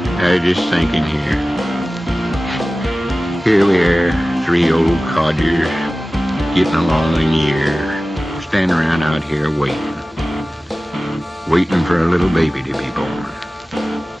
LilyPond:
<<
  \new Staff \with { instrumentName = "Transistor combo organ" } { \time 4/4 \key d \minor \tempo 4 = 118 << { r1 | r1 | r1 | r2. g''8 a''8 |
r1 | r1 | r1 | } \\ { <f' bes' f''>4 <f' bes' f''>4 <f' bes' f''>8 <f' bes' f''>8 <f' bes' f''>4 | <f' bes' f''>8 <g' c'' g''>4 <f' bes' f''>4 <f' bes' f''>8 <f' bes' f''>4 | <g' c'' g''>4 <g' c'' g''>4 <g' c'' g''>8 <g' c'' g''>8 <g' c'' g''>4 | <g' c'' g''>8 <a' d'' a''>4 <g' c'' g''>8 <g' d'' g''>8 <g' d'' g''>8 <g' d''>4 |
<a' d'' f''>4 <a' d'' f''>4 <a' d'' f''>4 <a' d'' f''>4 | <a' d'' f''>4 <a' d'' f''>4 <a' d'' f''>4 <a' d'' f''>4 | <a' d'' g''>4 <a' d'' f''>4 <a' d'' f''>4 <a' d'' f''>4 | } >> }
  \new Staff \with { instrumentName = "Overdriven electric guitar" } { \clef bass \time 4/4 \key d \minor <bes, f bes>8 r8 <d a d'>8 <bes, f bes>8 r8 <d a d'>8 <c g c'>8 <bes, f>8 | <bes, f bes>8 <c g c'>4 <bes f' bes'>8 <f c' f'>8 r8 <g d' g'>8 <f c' f'>8 | <c g c'>8 r8 <f c' f'>8 <c g c'>8 r8 <f c' f'>8 <d a d'>8 <c g>8 | <c g c'>8 <d a d'>4 <c' g' c''>8 <g d' g'>2 |
<d, a, d>8 r4 <d, a, d>8 r4 <d, a, d>8 r8 | <d, a, d>8 r4 <d, a, d>8 r4 <d, a, d>8 r8 | <d, a, d>8 r4 <d, a, d>8 r4 <d, a, d>8 r8 | }
  \new DrumStaff \with { instrumentName = "Drums" } \drummode { \time 4/4 <cymc bd>8 cymc8 <cymc sn>8 <cymc bd>8 cymc16 sn16 <cymc bd>8 <cymc sn>8 cymc8 | <cymc bd>8 <cymc bd>8 <cymc sn>8 <cymc bd>8 <cymc bd>8 cymc16 sn16 <cymc sn>8 <cymc bd>8 | <cymc bd>8 cymc8 <cymc sn>8 <cymc bd>8 cymc8 <cymc bd>16 sn16 <cymc sn>8 cymc8 | <cymc bd>8 <cymc bd>8 <cymc sn>8 <cymc bd>8 <cymc bd>8 cymc16 sn16 <cymc sn>8 cymc8 |
<hho bd>4 <hho sn>4 hho4 <hho sn>4 | <hho bd>4 <hho sn>4 hho4 <hho sn>4 | <hho bd>4 <hho sn>4 hho4 <hho sn>4 | }
>>